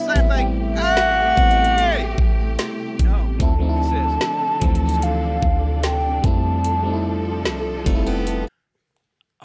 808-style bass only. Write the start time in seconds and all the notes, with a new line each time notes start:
0.16 A1
1.37 A1
2.18 A1
2.99 A1
3.40 D2
4.62 D2
5.43 D2
6.24 F2
7.45 C2
7.86 F1